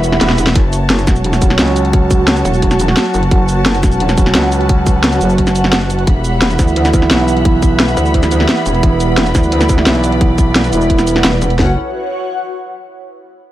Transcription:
Already playing: E1 E3 G3 B3 E4 B4 E5 B5, swell
0.04 closed hi-hat, shaker
0.12 snare
0.21 E1, snare, closed hi-hat
0.30 snare, closed hi-hat
0.38 E1 E3 B3 E4, closed hi-hat, shaker
0.47 snare, closed hi-hat
0.55 F#1 F#4 C#5 A5, kick, closed hi-hat
0.73 closed hi-hat, shaker
0.87 F#5, snare, closed hi-hat
0.93 C#5
0.99 F#3 C#4 F#4, closed hi-hat, shaker
1.07 E1, kick, snare, closed hi-hat, shaker
1.16 shaker
1.24 closed hi-hat
1.33 snare, closed hi-hat, shaker
1.42 kick, closed hi-hat, shaker
1.50 snare
1.59 C#2, snare, closed hi-hat
1.68 closed hi-hat
1.76 closed hi-hat, shaker
1.85 closed hi-hat
1.93 kick, closed hi-hat
2.11 kick, closed hi-hat, shaker
2.28 snare, closed hi-hat
2.36 F#3 C#4 F#4, closed hi-hat, shaker
2.45 E1, closed hi-hat, shaker
2.54 shaker
2.62 kick, closed hi-hat
2.71 snare, closed hi-hat, shaker
2.80 closed hi-hat, shaker
2.88 snare
2.97 snare, closed hi-hat
3.05 closed hi-hat
3.14 F#1, closed hi-hat, shaker
3.23 closed hi-hat
3.31 F#1 B4, kick, closed hi-hat
3.49 closed hi-hat, shaker
3.66 snare, closed hi-hat
3.74 F#3 C#4 F#4, closed hi-hat, shaker
3.83 E1, kick, snare, closed hi-hat, shaker
3.92 shaker
4.00 closed hi-hat
4.09 snare, closed hi-hat, shaker
4.17 kick, closed hi-hat, shaker
4.26 snare
4.35 C#2, snare, closed hi-hat
4.43 closed hi-hat
4.52 closed hi-hat, shaker
4.61 closed hi-hat
4.69 kick, closed hi-hat
4.86 kick, closed hi-hat, shaker
5.04 snare, closed hi-hat
5.12 F#3 C#4 F#4, closed hi-hat, shaker
5.21 F#1, closed hi-hat, shaker
5.30 shaker
5.38 kick, closed hi-hat
5.47 snare, closed hi-hat, shaker
5.56 closed hi-hat, shaker
5.64 snare
5.73 snare, closed hi-hat
5.81 F#3 C#4 F#4, closed hi-hat
5.90 F#3 C#4 F#4, closed hi-hat, shaker
5.99 closed hi-hat
6.07 E1 G3 E4 E5 B5, kick, closed hi-hat
6.12 B4
6.24 closed hi-hat, shaker
6.42 snare, closed hi-hat
6.50 E3 B3 E4, closed hi-hat, shaker
6.59 D2, kick, snare, closed hi-hat, shaker
6.68 shaker
6.76 closed hi-hat
6.85 snare, closed hi-hat, shaker
6.93 kick, closed hi-hat, shaker
7.02 snare
7.11 B1, snare, closed hi-hat
7.19 closed hi-hat
7.28 closed hi-hat, shaker
7.37 closed hi-hat
7.45 kick, closed hi-hat
7.62 kick, closed hi-hat, shaker
7.80 snare, closed hi-hat
7.88 E3 B3 E4, closed hi-hat, shaker
7.97 D2, closed hi-hat, shaker
8.06 shaker
8.14 kick, closed hi-hat
8.23 snare, closed hi-hat, shaker
8.31 closed hi-hat, shaker
8.40 snare
8.49 snare, closed hi-hat
8.57 closed hi-hat
8.66 E1, closed hi-hat, shaker
8.74 closed hi-hat
8.83 E1 D5, kick, closed hi-hat
9.00 closed hi-hat, shaker
9.18 snare, closed hi-hat
9.26 E3 B3 E4, closed hi-hat, shaker
9.35 D2, kick, snare, closed hi-hat, shaker
9.43 shaker
9.52 closed hi-hat
9.61 snare, closed hi-hat, shaker
9.69 kick, closed hi-hat, shaker
9.78 snare
9.86 B1, snare, closed hi-hat
9.95 closed hi-hat
10.04 closed hi-hat, shaker
10.12 closed hi-hat
10.21 kick, closed hi-hat
10.38 kick, closed hi-hat, shaker
10.55 snare, closed hi-hat
10.64 E3 B3 E4, closed hi-hat, shaker
10.73 E1, closed hi-hat, shaker
10.81 shaker
10.90 kick, closed hi-hat
10.99 snare, closed hi-hat, shaker
11.07 closed hi-hat, shaker
11.16 snare
11.24 E1, snare, closed hi-hat
11.33 E3 B3 E4, closed hi-hat
11.42 E1, closed hi-hat, shaker
11.50 closed hi-hat
11.59 F#1 F#3 C#4 F#4 A4 F#5, snare, floor tom
11.64 C#5
11.69 F#5

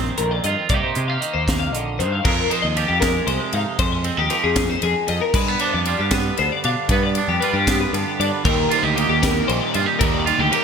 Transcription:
Already playing: D#3 G#3 C4 F4 C5
0.18 A#1 F2 A#4, closed hi-hat
0.31 D5
0.44 G2 F4 D#5, closed hi-hat
0.69 C2 C3 D#3 A#3 D5, kick, closed hi-hat
0.74 D#4 G4
0.83 C5
0.95 C3 G#3, closed hi-hat
1.08 A#3 F5
1.21 D#3 D#5, closed hi-hat
1.33 D#2 C5
1.48 C3, kick, snare, closed hi-hat
1.59 F5
1.73 A#1 D3 D#5, closed hi-hat
1.99 G2 D#3 C5, closed hi-hat
2.12 F5
2.25 F2 G#3 A#4, kick, crash
2.50 D#4 C5, ride
2.62 D#2 D#5
2.76 F3 G4, ride
2.88 F2 G4
3.01 G#3 A#4, kick, snare, ride
3.27 C2 C3 C5, ride
3.40 D5
3.53 G#2 D#4 F5, ride
3.79 F2 G#3 C5, kick, ride
3.92 D#5
4.04 C4, ride
4.17 D#2 D#4 G4
4.30 F3 G4 A#4, ride
4.44 F2 G#4
4.56 kick, snare, ride
4.69 C5
4.82 F2 G#4, ride
5.07 F2 D#5, ride
5.21 A#4
5.34 G2 G#3 B4, kick, crash
5.48 B3
5.59 D4 C5, ride
5.74 F2 D5
5.85 G3 F4, ride
5.99 G2 G4
6.11 B3 B4, kick, snare, ride
6.37 D2 D3 C5, ride
6.52 D5
6.64 B2 D4 F5, ride
6.89 G2 B3 B4, kick, ride
7.04 D5
7.15 D4, ride
7.28 F2 G4
7.41 G3 F4 B4, ride
7.54 G2 G4
7.67 B3, kick, snare, ride
7.81 B4
7.93 G2 D3 G4, ride
8.20 G2 D4 D5, ride
8.32 B4
8.44 D#2 D#3 G3 A#3 C4 D#4 G4 A#4, kick, crash
8.69 A#3 D#4 F4 G4 C5, ride
8.83 D2 G4 D#5
8.95 G3 A#3 D#4 G4, ride
9.09 D#2 G4
9.22 D#3 G3 A#3 D#4 G4 A#4, kick, snare, ride
9.48 A#1 A#2 G3 A#3 D#4 G4 C5, ride
9.61 D5
9.74 G2 F4 D#5, ride
9.86 G4
9.99 D#2 D#3 G3 A#3 D#4 A#4, kick, ride
10.03 G4
10.14 D5
10.26 A#3 D#4 F4 G4, ride
10.39 D2 G4
10.51 G3 A#3 D#4 G4 A#4, ride

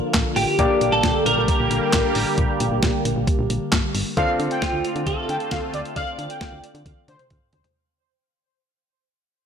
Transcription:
Already playing: D3 F3 A#3 D4 F4 A5
0.14 A1, kick, snare, clap, closed hi-hat
0.36 A1 G4, open hi-hat
0.58 A#1 G3 A#3 D4 G4 D5, kick, closed hi-hat
0.81 A#1, closed hi-hat
0.92 A#1 A4
1.03 A#1, kick, snare, closed hi-hat
1.26 A#1 A#4, closed hi-hat
1.37 A#1
1.48 kick, closed hi-hat
1.60 A#1
1.71 A#1, closed hi-hat
1.93 A1, kick, snare, clap, closed hi-hat
2.15 A1, open hi-hat
2.38 A#1, kick, closed hi-hat
2.60 A#1, closed hi-hat
2.72 A#1
2.83 A#1, kick, snare, closed hi-hat
3.05 A#1, closed hi-hat
3.16 A#1
3.27 kick, closed hi-hat
3.39 A#1
3.50 A#1, closed hi-hat
3.72 G1, kick, snare, clap, closed hi-hat
3.95 G1, open hi-hat
4.17 D2 D3 A3 C4 D4 F4 A4 F5, kick, closed hi-hat
4.39 D3, closed hi-hat
4.51 G5, closed hi-hat
4.62 F4, kick, snare, closed hi-hat
4.73 D2
4.85 closed hi-hat
4.96 D3, closed hi-hat
5.07 D2 A4, kick, closed hi-hat
5.29 D3 G5, closed hi-hat
5.40 closed hi-hat
5.51 D2 F5, kick, snare, closed hi-hat
5.74 D2 D5, closed hi-hat
5.85 closed hi-hat
5.96 D2 D5 F5, kick, closed hi-hat
6.19 D3, closed hi-hat
6.30 G5, closed hi-hat
6.41 kick, snare, closed hi-hat
6.52 D2
6.64 closed hi-hat
6.75 D3, closed hi-hat
6.86 D2, kick, closed hi-hat, high tom
7.08 D3 C5, closed hi-hat, mid tom
7.19 closed hi-hat, mid tom
7.30 D2, kick, closed hi-hat, mid tom
7.53 D2, closed hi-hat, floor tom
7.64 closed hi-hat, floor tom

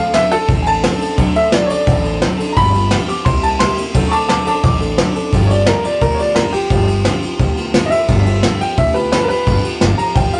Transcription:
Already playing: D2 A4 F5
0.00 C4 D4
0.14 D3 F#3 C4 D4 A4 E5, snare, ride
0.31 C4 D4 A4, muted upright bass stroke, ride
0.49 A1 F#3 C4 D4 A4, kick, ride
0.62 G#5, ride
0.67 C4 D4 A4 A5
0.84 D3 F#3 C4 D4 A4, snare, ride
1.01 C4 D4 A4, muted upright bass stroke, ride
1.18 D2 D3 F#3 C4 D4 A4, kick, ride
1.35 C4 D4 A4 E5, ride
1.52 D3 F#3 C4 D4 A4 D5, snare, ride
1.66 C#5, ride
1.70 C4 D4 A4 D5, muted upright bass stroke
1.87 A1 F#3 C4 D4 A4, kick, ride
2.04 C4 D4 A4, ride
2.22 D3 F#3 C4 D4 A4, snare, ride
2.39 C4 D4 A4, muted upright bass stroke, ride
2.52 G2 D3 F3 A#5
2.56 G1 B3 F4 G4 B5, kick, ride
2.74 F3 B3 F4 G4, ride
2.91 G2 D3 F3 B3 F4 G4, snare, ride
3.08 F3 B3 F4 G4 D6, muted upright bass stroke, ride
3.25 C2 G3 A#3 E4 G4 C6, kick, ride
3.42 A#3 E4 G4 A5, ride
3.59 C3 G3 A#3 E4 G4 C6, snare, ride
3.76 A#3 E4 G4, muted upright bass stroke, ride
3.93 D2 D3 F#3 C4 D4 A4, kick, ride
4.08 A4 A5 C#6
4.12 C4 D4 D6, ride
4.29 D3 F#3 C4 D4 A4 A5 D6, snare, ride
4.45 C4 D4 A4 A5 D6, muted upright bass stroke, ride
4.63 A1 F#3 C4 D4 A4 D6, kick, ride
4.81 C4 D4 A4, ride
4.98 D3 F#3 C4 D4 A4, snare, ride
5.15 C4 D4 A4, muted upright bass stroke, ride
5.33 G1 G2 D3 F3 B3 F4 G4, kick, ride
5.46 G4 C#5, ride
5.51 F3 B3 F4 D5
5.66 G2 D3 F3 B3 F4 G4 A#4, snare, ride
5.84 F3 B3 F4 G4 D5, muted upright bass stroke, ride
6.01 D2 F3 B3 F4 G4 A#4, kick, ride
6.15 C#5
6.19 F3 B3 F4 G4 D5, ride
6.35 G2 D3 F3 B3 F4 G4 A#4, snare, ride
6.53 F3 B3 F4 G4, muted upright bass stroke, ride
6.70 G1 G2 D3 F3 B3 F4 G4, kick, ride
6.88 F3 B3 F4 G4, ride
7.05 G2 D3 F3 B3 F4 G4, snare, ride
7.22 F3 B3 F4 G4, muted upright bass stroke, ride
7.39 D2 F3 B3 F4 G4, kick, ride
7.56 F3 B3 F4 G4, ride
7.74 G2 D3 F3 B3 F4 G4, snare, ride
7.86 D#5
7.90 F3 B3 F4 G4 E5, muted upright bass stroke, ride
8.08 G1 G2 D3 F3 B3 F4 G4, kick, ride
8.26 F3 B3 F4 G4, ride
8.43 G2 D3 F3 B3 F4 G4, snare, ride
8.60 F3 B3 F4 G4 G5, muted upright bass stroke, ride
8.77 D2 F3 B3 F4 G4 E5, kick, ride
8.94 F3 B3 F4 G4 B4, ride
9.12 G2 D3 F3 B3 F4 G4 B4, snare, ride
9.24 A#4
9.28 F3 B3 F4 G4 B4, muted upright bass stroke, ride
9.46 G1 G2 D3 F3 B3 F4 G4, kick, ride
9.64 F3 B3 F4 G4, ride
9.81 G1 G2 D3 F3 B3 F4 G4, snare, ride
9.98 F3 B3 F4 G4 A#5, ride
10.15 A1 F3 B3 F4 G4 G5, kick, ride
10.33 F3 B3 F4 G4 F5, muted upright bass stroke, ride

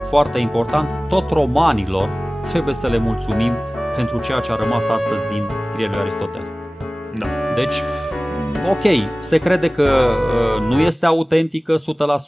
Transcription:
Already playing: F#1 C#3 F#3 A3 E4 C#5
0.24 F#1 A3 E4 F#4 A4, cajon bass, cajon slap
0.68 C#2 A3 E4 F#4, cajon slap
1.11 A3 E4 F#4, cajon slap
1.20 B4
1.29 A4
1.37 G#4
1.46 A4
1.55 A3 E4 F#4, cajon bass
2.00 F#1 A3 E4 F#4 G#4, cajon bass
2.43 A3 E4 F#4, cajon slap
2.86 F#1 A3 E4 F#4, cajon bass, cajon slap
3.30 C#2 A3 E4 F#4 C#5, cajon slap
3.74 A3 E4 F#4 D5, cajon slap
4.18 A3 E4 F#4 C#5, cajon bass
4.61 A1 E3 A3 C#4 G#4, cajon bass
5.05 A3 C#4 G#4, cajon slap
5.49 A1 A3 C#4 G#4 A4, cajon bass, cajon slap
5.93 E2 A3 C#4 G#4, cajon slap
6.37 A3 C#4 G#4, cajon slap
6.80 A3 C#4 G#4, cajon bass
7.23 D2 C#3 D3 C#4 D4 F#4 D5, cajon bass
7.68 C#4 D4 F#4, cajon slap
8.11 D2 C#4 D4 F#4 B4, cajon slap
8.55 A1 C#4 D4 F#4 A4, cajon slap
8.98 C#4 D4 F#4, cajon slap
9.42 C#4 D4 F#4, cajon bass
9.85 F#1 F#3 A3 C#4 E4 F#4 B4, cajon bass
10.29 A3 E4 F#4, cajon slap
10.72 F#1 A3 E4 F#4 A4, cajon slap

